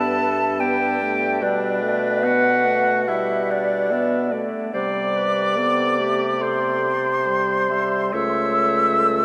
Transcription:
Already playing: G2 B3 A4 E5 A5
0.59 B3 G4 D5 G5
1.01 A3
1.42 B2 G3 D4 B4 D5
1.82 A3
2.23 B3 F#4 F#5
2.65 A3
3.08 G3 E4 G4 E5
3.51 D4 D5
3.91 B3 E5
4.32 A3 D5
4.73 C3 G3 C5 D5 D6
5.17 B4
5.58 B3 A4
5.99 A3 G4
6.41 A4 C5 C6
7.27 G3 C5
7.71 G3 E5
8.13 C#2 A3 C#5 E5 E6
8.99 A4

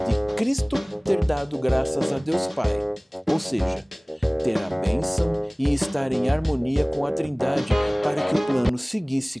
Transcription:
0.11 G#2, kick, closed hi-hat, muted conga
0.27 snare
0.43 closed hi-hat, muted conga
0.58 G#2, kick, closed hi-hat
0.74 snare, muted conga, high conga
0.90 G#2, closed hi-hat
1.05 G#2, closed hi-hat, muted conga, high conga, low conga
1.22 kick, closed hi-hat
1.37 closed hi-hat, muted conga
1.53 D#2, closed hi-hat
1.69 D#2, kick, closed hi-hat
1.85 closed hi-hat
2.01 D#2, snare, muted conga
2.16 closed hi-hat, low conga
2.32 F#2, closed hi-hat, muted conga, high conga
2.48 snare, closed hi-hat
2.64 G#2, kick, closed hi-hat
2.80 closed hi-hat
2.96 closed hi-hat, muted conga
3.12 F#2, closed hi-hat
3.27 snare, high conga
3.44 F#2, closed hi-hat
3.58 F#2, kick, closed hi-hat, muted conga, high conga, low conga
3.76 closed hi-hat
3.91 closed hi-hat, muted conga
4.08 D#2, closed hi-hat
4.22 D#2, kick, closed hi-hat, muted conga
4.39 closed hi-hat
4.55 snare
4.70 F#2, closed hi-hat, low conga
4.85 F2, kick, closed hi-hat, muted conga, high conga
5.02 F#2, closed hi-hat
5.18 G#2, kick, closed hi-hat, muted conga
5.34 closed hi-hat
5.50 closed hi-hat
5.65 G#2, kick, closed hi-hat
5.80 snare, high conga
5.98 G#2
6.12 G#2, closed hi-hat, muted conga, high conga, low conga
6.29 kick, closed hi-hat
6.44 kick, closed hi-hat
6.61 D#2
6.75 D#2, kick, closed hi-hat, muted conga
6.93 closed hi-hat
7.08 D#2, high conga
7.24 low conga
7.39 F#2, high conga
7.55 snare
7.70 G#2 G#3 C4 F#4 G#4 A#4 D#5, kick, crash, muted conga
7.87 snare
8.03 F#3 F#4, muted overdriven electric guitar stroke, closed hi-hat, muted conga
8.18 F#2 C4 F#4 A#4 D#5, closed hi-hat
8.34 G#3 G#4, snare, muted conga, high conga
8.50 G#2, muted overdriven electric guitar stroke, closed hi-hat
8.65 C4 F#4, closed hi-hat, muted conga, high conga, low conga

